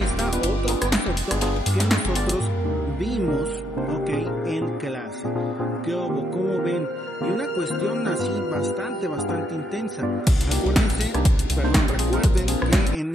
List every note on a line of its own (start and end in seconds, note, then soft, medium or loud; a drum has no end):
0.00 0.15 A#3 medium
0.00 0.15 C4 medium
0.00 0.43 C4 medium
0.00 0.16 F4 medium
0.00 0.41 F4 medium
0.00 1.23 F4 medium
0.00 0.16 G4 medium
0.00 0.41 D#5 medium
0.00 0.43 D#5 medium
0.00 0.41 G5 medium
0.00 0.39 C6 medium
0.00 2.41 D6 medium
0.08 0.38 D#1 medium
0.18 0.29 A#3 medium
0.18 0.29 C4 medium
0.18 0.29 F4 medium
0.18 0.30 G4 loud
0.18 open hi-hat loud
0.18 ride medium
0.32 0.56 B3 medium
0.32 0.57 D4 medium
0.32 0.57 F4 medium
0.32 0.57 B4 medium
0.32 closed hi-hat medium
0.43 0.75 G1 loud
0.43 2.40 B3 medium
0.43 2.38 F5 medium
0.43 2.38 G5 medium
0.43 2.38 G#5 medium
0.43 2.38 B5 medium
0.43 closed hi-hat medium
0.43 ride medium
0.67 0.84 B3 medium
0.67 0.84 D4 medium
0.67 0.84 F4 medium
0.67 0.84 G#4 medium
0.67 open hi-hat loud
0.67 ride medium
0.82 0.98 G1 medium
0.82 3.10 F5 medium
0.82 cross-stick medium
0.82 closed hi-hat medium
0.92 snare loud
0.92 closed hi-hat medium
0.92 ride medium
1.06 1.23 F1 medium
1.06 ride soft
1.17 open hi-hat loud
1.17 open hi-hat medium
1.30 1.61 G1 medium
1.30 1.40 B3 medium
1.30 1.40 D4 medium
1.30 1.40 F4 medium
1.30 1.40 G#4 medium
1.30 cross-stick medium
1.30 closed hi-hat medium
1.41 1.58 B3 loud
1.41 1.58 D4 medium
1.41 1.58 F4 medium
1.41 1.58 G#4 loud
1.41 snare loud
1.41 closed hi-hat medium
1.41 ride medium
1.56 ride soft
1.66 1.98 G2 loud
1.66 open hi-hat loud
1.66 ride medium
1.80 snare loud
1.80 snare soft
1.80 closed hi-hat medium
1.80 ride medium
1.91 2.41 G#4 loud
1.91 snare loud
1.91 closed hi-hat medium
1.91 ride soft
2.05 2.35 G1 loud
2.05 ride medium
2.15 2.31 B3 medium
2.15 2.32 D4 medium
2.15 2.32 F4 medium
2.15 2.32 D5 loud
2.15 snare medium
2.15 open hi-hat loud
2.15 ride medium
2.29 closed hi-hat medium
2.40 8.30 C4 medium
2.40 4.11 C4 medium
2.40 3.13 A#4 loud
2.40 4.11 A#4 medium
2.40 6.05 D5 medium
2.40 4.11 D#5 medium
2.40 crash medium
2.40 sub drop medium
2.61 2.88 C3 medium
2.61 2.89 A#3 medium
2.61 2.89 D4 medium
2.61 6.09 D6 medium
2.65 2.89 D#4 medium
2.65 2.89 G4 medium
3.14 3.78 A#4 loud
3.14 6.99 A#5 medium
3.27 3.41 C3 medium
3.27 3.41 A#3 medium
3.27 3.42 D4 medium
3.27 3.42 D#4 medium
3.27 3.42 G4 loud
3.76 3.86 C3 medium
3.76 3.86 A#3 medium
3.76 3.86 D4 medium
3.76 3.86 D#4 medium
3.76 3.87 G4 medium
3.76 3.86 C5 loud
3.87 4.09 C3 medium
3.87 4.09 A#3 medium
3.87 4.09 D4 medium
3.87 4.09 D#4 medium
3.87 4.14 G4 medium
3.87 4.09 G4 medium
4.12 4.22 A#2 medium
4.12 6.07 A#3 medium
4.12 4.23 C4 medium
4.12 4.23 D4 medium
4.12 4.23 F4 medium
4.12 6.07 G#4 medium
4.12 5.11 G#4 loud
4.12 4.23 G#4 medium
4.12 8.26 C5 medium
4.26 4.50 A#2 medium
4.26 4.50 C4 medium
4.26 4.50 D4 medium
4.26 4.50 F4 medium
4.26 4.50 A#4 medium
4.36 6.09 G#4 medium
4.61 4.77 A#2 medium
4.61 4.78 C4 medium
4.61 4.78 D4 medium
4.61 4.78 F4 medium
4.61 4.78 G#4 medium
5.24 5.33 A#2 medium
5.24 5.33 C4 medium
5.24 5.34 D4 medium
5.24 5.34 F4 medium
5.24 5.34 G#4 medium
5.35 5.51 A#2 loud
5.35 5.51 C4 medium
5.35 5.51 D4 medium
5.35 5.52 F4 medium
5.35 5.52 G#4 loud
5.59 5.76 A#2 loud
5.59 5.76 C4 medium
5.59 5.76 D4 medium
5.59 5.76 F4 medium
5.59 5.76 G#4 loud
5.85 6.30 G4 loud
6.09 6.55 D#3 medium
6.09 6.55 A#3 medium
6.09 6.56 C4 medium
6.09 8.28 F4 medium
6.09 6.56 F4 medium
6.09 10.23 G4 medium
6.09 6.56 G4 medium
6.09 8.28 D#5 medium
6.15 9.09 F4 medium
6.33 6.74 A#4 loud
6.33 10.28 F6 medium
6.45 8.30 D#5 medium
6.58 6.82 D#3 medium
6.58 6.82 A#3 medium
6.58 6.82 C4 medium
6.58 6.82 F4 medium
6.58 6.83 G4 medium
6.72 7.09 C5 loud
6.98 10.96 G5 medium
7.08 7.58 A#4 loud
7.21 7.35 D#3 medium
7.21 7.35 A#3 medium
7.21 7.35 C4 medium
7.21 7.35 F4 medium
7.21 7.35 G4 loud
7.57 7.66 C5 loud
7.65 7.73 A#4 medium
7.70 7.79 D#3 medium
7.70 7.79 A#3 medium
7.70 7.80 C4 medium
7.70 7.80 F4 medium
7.70 7.80 C5 loud
7.70 8.05 C5 loud
7.81 8.02 D#3 medium
7.81 8.02 A#3 medium
7.81 8.03 C4 medium
7.81 8.03 F4 medium
7.81 8.03 G4 medium
8.05 8.16 D#3 medium
8.05 8.16 A#3 medium
8.05 8.16 C4 medium
8.05 8.16 F4 medium
8.05 8.17 G4 medium
8.05 8.21 C5 loud
8.19 8.43 G2 medium
8.19 8.43 B3 medium
8.19 8.44 D4 medium
8.19 8.44 F4 medium
8.19 9.78 B4 loud
8.19 8.44 B4 medium
8.30 10.27 B3 medium
8.30 10.25 F4 medium
8.30 10.25 G#4 medium
8.30 10.25 B4 medium
8.54 8.71 G2 medium
8.54 8.71 B3 medium
8.54 8.71 D4 medium
8.54 8.71 F4 medium
8.54 8.71 G#4 medium
9.17 9.27 G2 medium
9.17 9.27 B3 medium
9.17 9.27 D4 medium
9.17 9.27 F4 medium
9.17 9.27 G#4 medium
9.17 10.96 F5 medium
9.28 9.45 G2 loud
9.28 9.45 B3 medium
9.28 9.45 D4 medium
9.28 9.45 F4 medium
9.28 9.45 G#4 loud
10.02 10.18 G2 medium
10.02 10.18 B3 medium
10.02 10.19 D4 medium
10.02 10.19 F4 medium
10.02 10.19 D5 loud
10.27 10.59 C2 loud
10.27 12.95 A#3 medium
10.27 12.95 C4 medium
10.27 11.97 D4 medium
10.27 11.97 D#4 medium
10.27 12.95 C5 medium
10.27 kick loud
10.27 closed hi-hat medium
10.27 crash loud
10.27 ride medium
10.41 snare soft
10.41 closed hi-hat medium
10.51 10.75 A#3 medium
10.51 10.76 D4 medium
10.51 10.76 D#4 medium
10.51 10.76 G4 medium
10.51 open hi-hat loud
10.51 ride medium
10.65 10.82 C2 medium
10.65 ride soft
10.76 kick loud
10.76 snare loud
10.76 closed hi-hat medium
10.76 ride medium
10.90 11.07 A#1 medium
10.90 closed hi-hat medium
10.90 ride soft
11.01 open hi-hat loud
11.01 ride medium
11.05 12.95 D5 medium
11.05 12.95 A#5 medium
11.14 11.45 C2 medium
11.14 11.28 A#3 medium
11.14 11.28 D4 medium
11.14 11.28 D#4 medium
11.14 11.29 G4 loud
11.14 cross-stick medium
11.14 closed hi-hat soft
11.25 kick loud
11.25 closed hi-hat medium
11.25 ride medium
11.39 closed hi-hat medium
11.39 ride soft
11.50 11.82 C2 medium
11.50 open hi-hat loud
11.50 ride medium
11.63 11.73 A#3 medium
11.63 11.73 D4 medium
11.63 11.73 D#4 medium
11.63 11.73 C5 loud
11.63 snare soft
11.74 11.96 A#3 medium
11.74 11.96 G4 medium
11.74 kick loud
11.74 snare loud
11.74 closed hi-hat medium
11.74 ride loud
11.88 12.19 A#1 medium
11.88 closed hi-hat medium
11.99 12.09 C4 medium
11.99 12.10 D4 medium
11.99 12.95 D4 medium
11.99 12.10 F4 medium
11.99 12.95 G#4 medium
11.99 12.10 G#4 loud
11.99 open hi-hat loud
11.99 ride medium
12.12 12.37 C4 medium
12.12 12.37 D4 medium
12.12 12.37 F4 medium
12.12 12.37 A#4 medium
12.12 closed hi-hat soft
12.21 12.56 A#1 loud
12.21 12.95 G#4 medium
12.21 kick loud
12.21 closed hi-hat medium
12.21 ride medium
12.37 closed hi-hat medium
12.48 12.64 C4 medium
12.48 12.64 D4 medium
12.48 12.65 F4 medium
12.48 12.65 G#4 medium
12.48 open hi-hat loud
12.48 ride medium
12.62 12.79 A#1 loud
12.62 cross-stick medium
12.72 kick loud
12.72 snare loud
12.72 closed hi-hat medium
12.72 ride medium
12.87 12.95 G#1 medium
12.87 closed hi-hat medium
12.87 ride soft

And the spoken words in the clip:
está otro concepto que nosotros vimos, ok, en clase. ¿Qué hubo? ¿Cómo ven? Y una cuestión así bastante, bastante intensa. Acuérdense, perdón, recuerden que en